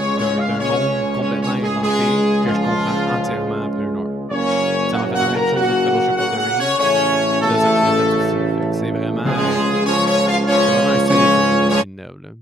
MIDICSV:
0, 0, Header, 1, 6, 480
1, 0, Start_track
1, 0, Key_signature, -5, "major"
1, 0, Tempo, 621118
1, 1411, Time_signature, 4, 2, 24, 8
1, 5252, Tempo, 613497
1, 9205, End_track
2, 0, Start_track
2, 0, Title_t, "Trumpet section"
2, 0, Program_c, 0, 61
2, 0, Note_on_c, 0, 73, 106
2, 123, Note_off_c, 0, 73, 0
2, 140, Note_on_c, 0, 73, 106
2, 286, Note_off_c, 0, 73, 0
2, 302, Note_on_c, 0, 77, 110
2, 454, Note_on_c, 0, 73, 112
2, 457, Note_off_c, 0, 77, 0
2, 901, Note_off_c, 0, 73, 0
2, 932, Note_on_c, 0, 73, 105
2, 1004, Note_off_c, 0, 73, 0
2, 1100, Note_on_c, 0, 73, 112
2, 1170, Note_off_c, 0, 73, 0
2, 1257, Note_on_c, 0, 68, 100
2, 1400, Note_off_c, 0, 68, 0
2, 1409, Note_on_c, 0, 68, 121
2, 1863, Note_off_c, 0, 68, 0
2, 1891, Note_on_c, 0, 65, 116
2, 3061, Note_off_c, 0, 65, 0
2, 3331, Note_on_c, 0, 73, 127
2, 3780, Note_off_c, 0, 73, 0
2, 3810, Note_on_c, 0, 78, 106
2, 3882, Note_off_c, 0, 78, 0
2, 3972, Note_on_c, 0, 78, 118
2, 4120, Note_off_c, 0, 78, 0
2, 4135, Note_on_c, 0, 82, 110
2, 4285, Note_on_c, 0, 78, 117
2, 4292, Note_off_c, 0, 82, 0
2, 4734, Note_off_c, 0, 78, 0
2, 4763, Note_on_c, 0, 78, 115
2, 4914, Note_off_c, 0, 78, 0
2, 4930, Note_on_c, 0, 78, 122
2, 5079, Note_off_c, 0, 78, 0
2, 5095, Note_on_c, 0, 73, 125
2, 5237, Note_off_c, 0, 73, 0
2, 5246, Note_on_c, 0, 73, 127
2, 5700, Note_off_c, 0, 73, 0
2, 5732, Note_on_c, 0, 69, 127
2, 6906, Note_off_c, 0, 69, 0
2, 7177, Note_on_c, 0, 68, 127
2, 7622, Note_off_c, 0, 68, 0
2, 7643, Note_on_c, 0, 73, 127
2, 7796, Note_off_c, 0, 73, 0
2, 7814, Note_on_c, 0, 73, 127
2, 7962, Note_off_c, 0, 73, 0
2, 7970, Note_on_c, 0, 77, 127
2, 8042, Note_off_c, 0, 77, 0
2, 8129, Note_on_c, 0, 73, 127
2, 8578, Note_off_c, 0, 73, 0
2, 8605, Note_on_c, 0, 73, 127
2, 9056, Note_off_c, 0, 73, 0
2, 9087, Note_on_c, 0, 73, 127
2, 9205, Note_off_c, 0, 73, 0
2, 9205, End_track
3, 0, Start_track
3, 0, Title_t, "French horn section"
3, 0, Program_c, 1, 60
3, 0, Note_on_c, 1, 61, 106
3, 118, Note_off_c, 1, 61, 0
3, 128, Note_on_c, 1, 61, 104
3, 279, Note_off_c, 1, 61, 0
3, 291, Note_on_c, 1, 65, 102
3, 363, Note_off_c, 1, 65, 0
3, 456, Note_on_c, 1, 61, 108
3, 903, Note_off_c, 1, 61, 0
3, 928, Note_on_c, 1, 61, 111
3, 1078, Note_off_c, 1, 61, 0
3, 1097, Note_on_c, 1, 61, 99
3, 1243, Note_off_c, 1, 61, 0
3, 1255, Note_on_c, 1, 56, 98
3, 1326, Note_off_c, 1, 56, 0
3, 1414, Note_on_c, 1, 56, 118
3, 1865, Note_off_c, 1, 56, 0
3, 1895, Note_on_c, 1, 53, 116
3, 3063, Note_off_c, 1, 53, 0
3, 3333, Note_on_c, 1, 61, 127
3, 3781, Note_off_c, 1, 61, 0
3, 3810, Note_on_c, 1, 66, 117
3, 3963, Note_off_c, 1, 66, 0
3, 3972, Note_on_c, 1, 66, 121
3, 4120, Note_off_c, 1, 66, 0
3, 4137, Note_on_c, 1, 70, 117
3, 4282, Note_off_c, 1, 70, 0
3, 4294, Note_on_c, 1, 66, 122
3, 4739, Note_off_c, 1, 66, 0
3, 4767, Note_on_c, 1, 66, 122
3, 4839, Note_off_c, 1, 66, 0
3, 4924, Note_on_c, 1, 66, 110
3, 4997, Note_off_c, 1, 66, 0
3, 5089, Note_on_c, 1, 61, 108
3, 5238, Note_off_c, 1, 61, 0
3, 5249, Note_on_c, 1, 61, 127
3, 5701, Note_off_c, 1, 61, 0
3, 5737, Note_on_c, 1, 57, 127
3, 6908, Note_off_c, 1, 57, 0
3, 7169, Note_on_c, 1, 56, 127
3, 7618, Note_off_c, 1, 56, 0
3, 7651, Note_on_c, 1, 61, 127
3, 7724, Note_off_c, 1, 61, 0
3, 7814, Note_on_c, 1, 61, 127
3, 7885, Note_off_c, 1, 61, 0
3, 7975, Note_on_c, 1, 65, 127
3, 8046, Note_off_c, 1, 65, 0
3, 8137, Note_on_c, 1, 61, 127
3, 8583, Note_off_c, 1, 61, 0
3, 8612, Note_on_c, 1, 61, 127
3, 9059, Note_off_c, 1, 61, 0
3, 9088, Note_on_c, 1, 61, 127
3, 9205, Note_off_c, 1, 61, 0
3, 9205, End_track
4, 0, Start_track
4, 0, Title_t, "Trombone section"
4, 0, Program_c, 2, 61
4, 0, Note_on_c, 2, 49, 94
4, 0, Note_on_c, 2, 56, 93
4, 423, Note_off_c, 2, 49, 0
4, 424, Note_off_c, 2, 56, 0
4, 447, Note_on_c, 2, 49, 95
4, 448, Note_on_c, 2, 56, 90
4, 898, Note_off_c, 2, 49, 0
4, 899, Note_off_c, 2, 56, 0
4, 928, Note_on_c, 2, 49, 92
4, 929, Note_on_c, 2, 56, 91
4, 1378, Note_off_c, 2, 49, 0
4, 1379, Note_off_c, 2, 56, 0
4, 1405, Note_on_c, 2, 49, 94
4, 1407, Note_on_c, 2, 56, 98
4, 1860, Note_off_c, 2, 49, 0
4, 1862, Note_off_c, 2, 56, 0
4, 1894, Note_on_c, 2, 56, 103
4, 1895, Note_on_c, 2, 49, 112
4, 3304, Note_off_c, 2, 49, 0
4, 3304, Note_off_c, 2, 56, 0
4, 3337, Note_on_c, 2, 49, 96
4, 3339, Note_on_c, 2, 58, 101
4, 3783, Note_off_c, 2, 49, 0
4, 3784, Note_off_c, 2, 58, 0
4, 3814, Note_on_c, 2, 49, 95
4, 3814, Note_on_c, 2, 58, 103
4, 4260, Note_off_c, 2, 49, 0
4, 4260, Note_off_c, 2, 58, 0
4, 4291, Note_on_c, 2, 58, 98
4, 4292, Note_on_c, 2, 49, 101
4, 4737, Note_off_c, 2, 58, 0
4, 4738, Note_off_c, 2, 49, 0
4, 4766, Note_on_c, 2, 49, 99
4, 4768, Note_on_c, 2, 58, 93
4, 5119, Note_off_c, 2, 49, 0
4, 5119, Note_off_c, 2, 58, 0
4, 5250, Note_on_c, 2, 49, 109
4, 5251, Note_on_c, 2, 57, 110
4, 5702, Note_off_c, 2, 49, 0
4, 5725, Note_off_c, 2, 57, 0
4, 5734, Note_on_c, 2, 57, 120
4, 5735, Note_on_c, 2, 49, 119
4, 7145, Note_off_c, 2, 49, 0
4, 7145, Note_off_c, 2, 57, 0
4, 7174, Note_on_c, 2, 53, 123
4, 7175, Note_on_c, 2, 49, 121
4, 7621, Note_off_c, 2, 49, 0
4, 7621, Note_off_c, 2, 53, 0
4, 7651, Note_on_c, 2, 49, 118
4, 7653, Note_on_c, 2, 53, 119
4, 8100, Note_off_c, 2, 49, 0
4, 8101, Note_off_c, 2, 53, 0
4, 8127, Note_on_c, 2, 49, 110
4, 8129, Note_on_c, 2, 53, 126
4, 8578, Note_off_c, 2, 49, 0
4, 8578, Note_off_c, 2, 53, 0
4, 8609, Note_on_c, 2, 53, 116
4, 8610, Note_on_c, 2, 49, 112
4, 9058, Note_off_c, 2, 53, 0
4, 9059, Note_off_c, 2, 49, 0
4, 9085, Note_on_c, 2, 49, 127
4, 9086, Note_on_c, 2, 53, 127
4, 9205, Note_off_c, 2, 49, 0
4, 9205, Note_off_c, 2, 53, 0
4, 9205, End_track
5, 0, Start_track
5, 0, Title_t, "Timpani"
5, 0, Program_c, 3, 47
5, 0, Note_on_c, 3, 49, 122
5, 183, Note_off_c, 3, 49, 0
5, 7173, Note_on_c, 3, 49, 121
5, 7860, Note_off_c, 3, 49, 0
5, 9205, End_track
6, 0, Start_track
6, 0, Title_t, "Tuba"
6, 0, Program_c, 4, 58
6, 0, Note_on_c, 4, 37, 100
6, 3302, Note_off_c, 4, 37, 0
6, 3330, Note_on_c, 4, 30, 104
6, 5000, Note_off_c, 4, 30, 0
6, 5250, Note_on_c, 4, 33, 117
6, 7144, Note_off_c, 4, 33, 0
6, 7169, Note_on_c, 4, 37, 118
6, 9205, Note_off_c, 4, 37, 0
6, 9205, End_track
0, 0, End_of_file